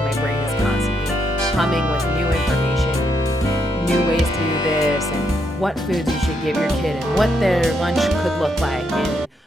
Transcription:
Already playing: A1 D4 E5
0.12 D3 A3 C4 F4 A4 D5, closed hi-hat
0.46 G3 C4 E4 A#4
0.59 G1 G2 F3 G3 A3 B3 D4 F4 B4, kick, open hi-hat
1.06 G2 F3 B3 D4 F4 G4 D5, closed hi-hat
1.38 F4 B4 D5 G5, open hi-hat
1.52 B1 G2 F3 G3 A3 B3 D4 F4 G4 B4 E5, kick, open hi-hat
2.00 G2 F3 B3 D4 F4 G4 D5, closed hi-hat
2.32 G3 D4 F4 B4, kick, open hi-hat
2.47 C2 C3 G3 A#3 C4 E4 A#4, kick, snare, open hi-hat
2.79 kick
2.94 C3 G3 A#3 E4 G4 C5, closed hi-hat
3.26 open hi-hat
3.41 G1 C3 G3 A#3 C4 D4 E4 A#4, kick, open hi-hat
3.87 C3 G3 A#3 C4 D4 E4 G4 A#4 C5 G5, closed hi-hat
4.19 G3 D4 F4 B4, kick, ride
4.35 G1 G2 F3 B3 D4
4.81 G2 F3 B3 D4, closed hi-hat
5.13 G3 A3 B3 D4 F4, open hi-hat
5.28 D2 G2 F3 B3 D4, kick, open hi-hat
5.76 G2 F3 B3 D4, snare
5.92 snare
6.07 D2 E4 A#4 C5 G5, snare
6.22 E2 C3 G3 A#3 E4, kick, crash
6.53 G3 A#3 C4 D4 E4, muted upright bass stroke, ride
6.69 D2 C3 G3 A#3 E4, kick, hi-hat pedal, ride
6.73 C4
7.01 E3 A3 A#3 C4 G4, ride
7.16 C2 C3 G3 A#3 E4, kick, ride
7.20 A#3
7.50 B3
7.63 E2 C3 G3 A#3 E4, kick, hi-hat pedal, ride
7.68 C4
7.95 D#3 G3 A3 C4 D4 D#4 F4, snare, ride
8.10 F2 D#3 A3 C4, kick, ride
8.14 D#4
8.44 D4
8.57 D2 F2 D#3 A3 C4, kick, hi-hat pedal, ride
8.62 F4
8.89 D#3 G3 A3 C4 D#4 F4, ride
9.05 D#2 F2 D#3 A3 C4, kick, ride
9.09 D4

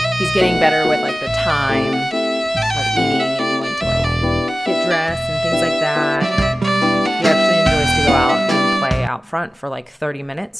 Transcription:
Already playing: B1
0.04 E5
0.12 D#5
0.40 A3 B3 D#4 F#4 F#5
0.84 A3 B3 D#4 F#4
1.08 D#5
1.26 A1 E5
1.49 D5
1.69 A3 C4 E4 G4
1.93 F#5
2.12 A3 C4 E4 G4 E5
2.55 A1 G5
2.62 A5
2.70 G5
2.96 A3 C4 E4 G4 F#5
3.20 E5
3.38 A3 C4 E4 G4 D5
3.63 D5
3.81 E1 E5
4.04 D5
4.22 B3 D4 E4 G4
4.48 F#5
4.66 B3 D4 E4 G4 E5
4.91 D5
5.08 E1 E5
5.51 B3 D4 E4 G4
5.95 B3 D4 E4 G4
6.21 F#3 G3 D5 E5
6.29 F#3 D5
6.38 E1 G3 E5, kick, ride
6.62 G3 D5, ride
6.81 B3 D4 E4 G4, ride
7.05 A3 F#5
7.24 G3 B3 D4 E4 G4 E5, snare, ride
7.66 E1 B3 G5, kick, ride
8.07 B3 D4 E4 G4 F#5, ride
8.29 G3 E5
8.48 G3 B3 D4 E4 G4 D5, snare, ride
8.91 B1, kick, ride

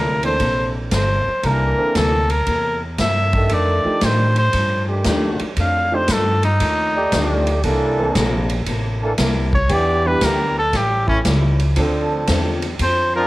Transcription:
Already playing: D2 C3 E3 A#3 D4 E4 A4 A#4
0.23 E3 A#3 C4 D4 A4 C5, ride
0.40 A#1 C3 A#3 E4 A4, kick, ride
0.91 G1 C3 A#3 E4 A4 C5, kick, snare, hi-hat pedal, ride
1.27 muted upright bass stroke
1.43 C2 C3 E3 A#3 D4 E4 A4 A#4, kick, ride
1.78 E3 A#3 C4 D4 A4
1.95 D2 C3 A#3 E4 A4, kick, snare, hi-hat pedal, ride
2.29 A#4, ride
2.46 E2 C3 A#3 E4 A4, kick, ride
2.98 G2 C3 A#3 E4 A4 E5, kick, snare, hi-hat pedal, ride
3.33 D#3 A3 D4 A4, kick, ride
3.49 F2 D#3 A3 D4 D5, kick, ride
3.85 F3 A3 D4 D#4 G4, muted upright bass stroke
4.01 F2 A2 D#3 A3 D4 C5, kick, snare, hi-hat pedal, ride
4.36 C5, ride
4.53 F2 G2 D#3 A3 D4, kick, ride
4.88 D#3 A3 D4 G4
5.04 D#2 F2 D#3 A3 D4, kick, snare, hi-hat pedal, ride
5.39 muted upright bass stroke, ride
5.56 F2 D#3 A3 D4, kick, ride
5.61 F5
5.92 F3 A3 D4 D#4 G4 C5
6.08 F2 G2 D#3 A3 D4, kick, snare, hi-hat pedal, ride
6.12 A4
6.43 D#4, ride
6.60 D#2 F2 D#3 A3 D4, kick, ride
6.95 A3 D#4 G4 D5
7.12 D2 F2 D#3 A3 D4, kick, snare, hi-hat pedal, ride
7.47 ride
7.63 C2 C3 E3 A#3 D4 E4 A4, kick, ride
7.98 E3 A#3 C4 D4 A4
8.15 A#1 C3 A#3 E4 A4, kick, snare, hi-hat pedal, ride
8.49 ride
8.66 A1 C3 A#3 E4 A4, kick, ride
9.01 E3 A#3 D4 A4
9.18 C2 C3 A#3 E4 A4, kick, snare, hi-hat pedal, ride
9.53 C#5, kick
9.69 E2 E3 B3 D4 G4, kick, ride
9.73 D5
10.04 E3 G3 B3 D4 G4 B4
10.21 D2 E3 B3 D4 G4 A#4, kick, snare, hi-hat pedal, ride
10.59 A4
10.73 A1 A2 G3 C#4 E4 G4, kick, snare, ride
11.07 E3 A3 C#4 E4, kick
11.25 C#2 A2 G3 C#4 E4, kick, snare, hi-hat pedal, ride
11.59 ride
11.76 D2 D3 F3 A3 C4 D4 F4 A4, kick, ride
12.27 E2 D3 C4 F4 A4, kick, snare, hi-hat pedal, ride
12.62 ride
12.79 F2 D3 C4 F4 A4 C5, kick, ride
13.15 F3 C4 D4 F4 A#4

